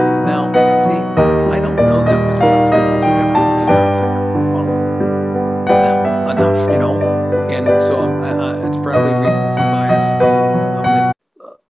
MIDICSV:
0, 0, Header, 1, 2, 480
1, 0, Start_track
1, 0, Key_signature, 1, "major"
1, 0, Tempo, 628931
1, 893, Time_signature, 4, 2, 24, 8
1, 3300, Tempo, 678733
1, 4740, Tempo, 655738
1, 5700, Tempo, 634921
1, 8315, End_track
2, 0, Start_track
2, 0, Title_t, "Grand piano"
2, 0, Program_c, 0, 0
2, 0, Control_c, 0, 64, 127
2, 0, Note_on_c, 0, 47, 53
2, 0, Note_on_c, 0, 54, 41
2, 0, Note_on_c, 0, 59, 42
2, 0, Note_on_c, 0, 63, 49
2, 0, Note_on_c, 0, 66, 51
2, 0, Note_on_c, 0, 71, 64
2, 0, Note_on_c, 0, 75, 80
2, 174, Note_off_c, 0, 54, 0
2, 186, Note_on_c, 0, 54, 39
2, 404, Note_off_c, 0, 59, 0
2, 408, Note_off_c, 0, 71, 0
2, 411, Note_on_c, 0, 78, 73
2, 415, Note_on_c, 0, 59, 45
2, 419, Note_on_c, 0, 71, 51
2, 421, Note_off_c, 0, 75, 0
2, 421, Note_on_c, 0, 75, 50
2, 639, Note_off_c, 0, 54, 0
2, 651, Note_on_c, 0, 54, 45
2, 861, Note_off_c, 0, 47, 0
2, 863, Note_off_c, 0, 71, 0
2, 864, Note_off_c, 0, 75, 0
2, 865, Note_off_c, 0, 66, 0
2, 867, Note_off_c, 0, 63, 0
2, 877, Note_off_c, 0, 59, 0
2, 883, Note_off_c, 0, 54, 0
2, 891, Note_on_c, 0, 39, 56
2, 891, Note_on_c, 0, 75, 68
2, 901, Note_on_c, 0, 70, 51
2, 903, Control_c, 0, 64, 0
2, 904, Note_off_c, 0, 78, 0
2, 905, Note_on_c, 0, 67, 49
2, 1036, Control_c, 0, 64, 127
2, 1115, Note_on_c, 0, 55, 42
2, 1355, Note_on_c, 0, 74, 71
2, 1363, Note_on_c, 0, 46, 48
2, 1382, Note_off_c, 0, 75, 0
2, 1574, Note_on_c, 0, 75, 68
2, 1596, Note_off_c, 0, 55, 0
2, 1608, Note_on_c, 0, 55, 47
2, 1610, Note_off_c, 0, 74, 0
2, 1825, Note_off_c, 0, 70, 0
2, 1827, Note_off_c, 0, 67, 0
2, 1836, Note_on_c, 0, 77, 77
2, 1842, Note_off_c, 0, 75, 0
2, 1852, Note_on_c, 0, 70, 60
2, 1853, Note_on_c, 0, 51, 43
2, 2076, Note_on_c, 0, 75, 79
2, 2089, Note_off_c, 0, 55, 0
2, 2093, Note_off_c, 0, 77, 0
2, 2101, Note_on_c, 0, 55, 46
2, 2303, Note_off_c, 0, 46, 0
2, 2310, Note_on_c, 0, 79, 79
2, 2327, Note_off_c, 0, 51, 0
2, 2334, Note_off_c, 0, 75, 0
2, 2339, Note_on_c, 0, 51, 46
2, 2557, Note_on_c, 0, 81, 83
2, 2564, Note_off_c, 0, 55, 0
2, 2571, Note_off_c, 0, 79, 0
2, 2576, Note_on_c, 0, 55, 41
2, 2785, Note_off_c, 0, 39, 0
2, 2786, Note_off_c, 0, 70, 0
2, 2804, Note_off_c, 0, 51, 0
2, 2805, Note_on_c, 0, 79, 76
2, 2809, Note_off_c, 0, 55, 0
2, 2814, Note_off_c, 0, 81, 0
2, 2815, Note_on_c, 0, 71, 51
2, 2817, Note_on_c, 0, 74, 52
2, 2819, Note_on_c, 0, 43, 58
2, 2826, Control_c, 0, 64, 0
2, 2971, Control_c, 0, 64, 127
2, 3065, Note_on_c, 0, 59, 43
2, 3317, Note_on_c, 0, 50, 46
2, 3537, Note_off_c, 0, 59, 0
2, 3548, Note_on_c, 0, 59, 46
2, 3781, Note_on_c, 0, 55, 49
2, 4010, Note_off_c, 0, 59, 0
2, 4021, Note_on_c, 0, 59, 41
2, 4222, Note_off_c, 0, 79, 0
2, 4227, Note_off_c, 0, 71, 0
2, 4228, Note_off_c, 0, 74, 0
2, 4235, Note_off_c, 0, 50, 0
2, 4249, Note_on_c, 0, 78, 70
2, 4259, Note_off_c, 0, 55, 0
2, 4266, Note_on_c, 0, 74, 51
2, 4267, Note_on_c, 0, 71, 52
2, 4268, Note_on_c, 0, 79, 59
2, 4269, Note_on_c, 0, 55, 46
2, 4493, Note_off_c, 0, 79, 0
2, 4506, Note_off_c, 0, 59, 0
2, 4517, Note_on_c, 0, 59, 42
2, 4518, Note_on_c, 0, 76, 57
2, 4714, Note_off_c, 0, 43, 0
2, 4718, Note_off_c, 0, 71, 0
2, 4718, Note_off_c, 0, 74, 0
2, 4732, Note_off_c, 0, 76, 0
2, 4733, Note_off_c, 0, 55, 0
2, 4741, Note_off_c, 0, 59, 0
2, 4744, Note_on_c, 0, 76, 57
2, 4750, Control_c, 0, 64, 0
2, 4753, Note_off_c, 0, 78, 0
2, 4753, Note_on_c, 0, 43, 49
2, 4761, Note_on_c, 0, 67, 44
2, 4761, Note_on_c, 0, 71, 40
2, 4876, Control_c, 0, 64, 127
2, 4971, Note_on_c, 0, 74, 50
2, 4990, Note_off_c, 0, 76, 0
2, 4993, Note_on_c, 0, 50, 34
2, 5205, Note_off_c, 0, 74, 0
2, 5216, Note_on_c, 0, 74, 52
2, 5239, Note_on_c, 0, 59, 39
2, 5434, Note_off_c, 0, 71, 0
2, 5445, Note_on_c, 0, 71, 52
2, 5467, Note_off_c, 0, 74, 0
2, 5482, Note_on_c, 0, 62, 42
2, 5682, Note_off_c, 0, 67, 0
2, 5693, Note_on_c, 0, 74, 63
2, 5699, Note_off_c, 0, 71, 0
2, 5704, Note_off_c, 0, 59, 0
2, 5713, Note_on_c, 0, 67, 46
2, 5713, Note_on_c, 0, 71, 45
2, 5715, Note_on_c, 0, 59, 41
2, 5921, Note_off_c, 0, 50, 0
2, 5947, Note_on_c, 0, 50, 37
2, 6171, Note_off_c, 0, 62, 0
2, 6182, Note_on_c, 0, 62, 41
2, 6415, Note_off_c, 0, 50, 0
2, 6427, Note_on_c, 0, 50, 36
2, 6647, Note_off_c, 0, 67, 0
2, 6648, Note_off_c, 0, 43, 0
2, 6648, Note_off_c, 0, 71, 0
2, 6650, Note_off_c, 0, 59, 0
2, 6653, Note_on_c, 0, 75, 65
2, 6655, Note_off_c, 0, 62, 0
2, 6664, Note_off_c, 0, 50, 0
2, 6666, Note_on_c, 0, 66, 49
2, 6670, Note_on_c, 0, 71, 46
2, 6674, Note_on_c, 0, 47, 51
2, 6682, Control_c, 0, 64, 0
2, 6697, Note_off_c, 0, 74, 0
2, 6792, Control_c, 0, 64, 127
2, 6879, Note_off_c, 0, 75, 0
2, 6890, Note_on_c, 0, 75, 64
2, 6906, Note_on_c, 0, 54, 37
2, 7134, Note_on_c, 0, 78, 69
2, 7140, Note_off_c, 0, 47, 0
2, 7150, Note_off_c, 0, 75, 0
2, 7151, Note_on_c, 0, 47, 47
2, 7372, Note_off_c, 0, 54, 0
2, 7378, Note_on_c, 0, 75, 63
2, 7383, Note_on_c, 0, 54, 42
2, 7390, Note_off_c, 0, 78, 0
2, 7597, Note_off_c, 0, 66, 0
2, 7598, Note_off_c, 0, 71, 0
2, 7606, Note_off_c, 0, 75, 0
2, 7613, Note_on_c, 0, 71, 72
2, 7622, Note_on_c, 0, 66, 46
2, 7624, Note_on_c, 0, 75, 49
2, 7625, Note_off_c, 0, 47, 0
2, 7636, Note_on_c, 0, 47, 44
2, 7857, Note_off_c, 0, 54, 0
2, 7869, Note_on_c, 0, 54, 41
2, 8066, Note_off_c, 0, 71, 0
2, 8096, Note_on_c, 0, 78, 72
2, 8097, Note_off_c, 0, 47, 0
2, 8109, Note_on_c, 0, 47, 42
2, 8315, Note_off_c, 0, 47, 0
2, 8315, Note_off_c, 0, 54, 0
2, 8315, Note_off_c, 0, 66, 0
2, 8315, Note_off_c, 0, 75, 0
2, 8315, Note_off_c, 0, 78, 0
2, 8315, End_track
0, 0, End_of_file